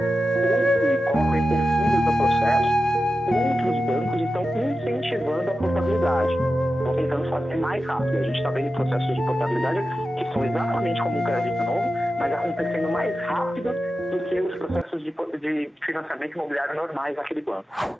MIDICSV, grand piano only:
0, 0, Header, 1, 2, 480
1, 0, Start_track
1, 0, Key_signature, -5, "minor"
1, 0, Tempo, 1158301
1, 473, Time_signature, 4, 2, 24, 8
1, 473, Tempo, 1096892
1, 1913, Tempo, 1183432
1, 4313, Tempo, 1134216
1, 4793, Tempo, 1079137
1, 5753, Tempo, 1039861
1, 6294, End_track
2, 0, Start_track
2, 0, Title_t, "Grand piano"
2, 0, Program_c, 0, 0
2, 0, Control_c, 0, 64, 127
2, 0, Note_on_c, 0, 46, 73
2, 0, Note_on_c, 0, 53, 55
2, 0, Note_on_c, 0, 70, 53
2, 87, Note_off_c, 0, 53, 0
2, 148, Note_on_c, 0, 65, 53
2, 247, Note_off_c, 0, 70, 0
2, 313, Note_on_c, 0, 70, 53
2, 410, Note_off_c, 0, 65, 0
2, 458, Note_off_c, 0, 46, 0
2, 471, Note_on_c, 0, 39, 70
2, 473, Note_off_c, 0, 70, 0
2, 481, Control_c, 0, 64, 0
2, 557, Control_c, 0, 64, 127
2, 634, Note_on_c, 0, 70, 54
2, 791, Note_on_c, 0, 46, 46
2, 887, Note_off_c, 0, 70, 0
2, 950, Note_on_c, 0, 70, 51
2, 1045, Note_off_c, 0, 46, 0
2, 1102, Note_on_c, 0, 66, 48
2, 1204, Note_off_c, 0, 70, 0
2, 1264, Note_on_c, 0, 70, 50
2, 1358, Note_off_c, 0, 66, 0
2, 1405, Note_off_c, 0, 39, 0
2, 1422, Note_on_c, 0, 46, 51
2, 1517, Note_off_c, 0, 70, 0
2, 1580, Note_on_c, 0, 70, 46
2, 1680, Note_off_c, 0, 46, 0
2, 1747, Note_on_c, 0, 46, 42
2, 1846, Note_off_c, 0, 70, 0
2, 1916, Note_on_c, 0, 70, 48
2, 2009, Note_off_c, 0, 46, 0
2, 2073, Note_on_c, 0, 66, 45
2, 2166, Note_off_c, 0, 70, 0
2, 2225, Note_on_c, 0, 70, 44
2, 2324, Note_off_c, 0, 66, 0
2, 2385, Note_off_c, 0, 70, 0
2, 2386, Note_on_c, 0, 41, 54
2, 2394, Control_c, 0, 64, 0
2, 2464, Control_c, 0, 64, 127
2, 2552, Note_on_c, 0, 69, 41
2, 2709, Note_on_c, 0, 48, 39
2, 2810, Note_off_c, 0, 69, 0
2, 2874, Note_on_c, 0, 69, 44
2, 2970, Note_off_c, 0, 48, 0
2, 3034, Note_on_c, 0, 65, 37
2, 3132, Note_off_c, 0, 69, 0
2, 3197, Note_on_c, 0, 69, 40
2, 3290, Note_off_c, 0, 65, 0
2, 3338, Note_off_c, 0, 41, 0
2, 3356, Note_on_c, 0, 48, 40
2, 3452, Note_off_c, 0, 69, 0
2, 3516, Note_on_c, 0, 69, 38
2, 3612, Note_off_c, 0, 48, 0
2, 3677, Note_on_c, 0, 48, 36
2, 3772, Note_off_c, 0, 69, 0
2, 3837, Note_on_c, 0, 69, 41
2, 3934, Note_off_c, 0, 48, 0
2, 4000, Note_on_c, 0, 65, 35
2, 4095, Note_off_c, 0, 69, 0
2, 4163, Note_on_c, 0, 69, 37
2, 4255, Note_off_c, 0, 65, 0
2, 4316, Note_on_c, 0, 46, 52
2, 4319, Note_off_c, 0, 69, 0
2, 4323, Control_c, 0, 64, 0
2, 4396, Control_c, 0, 64, 127
2, 4481, Note_on_c, 0, 70, 42
2, 4641, Note_on_c, 0, 53, 37
2, 4735, Note_off_c, 0, 70, 0
2, 4796, Note_on_c, 0, 70, 40
2, 4896, Note_off_c, 0, 53, 0
2, 4960, Note_on_c, 0, 65, 40
2, 5057, Note_off_c, 0, 70, 0
2, 5121, Note_on_c, 0, 70, 40
2, 5218, Note_off_c, 0, 65, 0
2, 5263, Note_off_c, 0, 46, 0
2, 5283, Note_on_c, 0, 53, 37
2, 5378, Note_off_c, 0, 70, 0
2, 5443, Note_on_c, 0, 70, 40
2, 5538, Note_off_c, 0, 53, 0
2, 5600, Note_on_c, 0, 53, 35
2, 5696, Note_off_c, 0, 70, 0
2, 5754, Note_on_c, 0, 70, 38
2, 5854, Note_off_c, 0, 53, 0
2, 5912, Note_on_c, 0, 65, 37
2, 6012, Note_off_c, 0, 70, 0
2, 6072, Note_on_c, 0, 70, 38
2, 6170, Note_off_c, 0, 65, 0
2, 6235, Note_off_c, 0, 70, 0
2, 6237, Note_on_c, 0, 41, 49
2, 6245, Control_c, 0, 64, 0
2, 6294, Note_off_c, 0, 41, 0
2, 6294, End_track
0, 0, End_of_file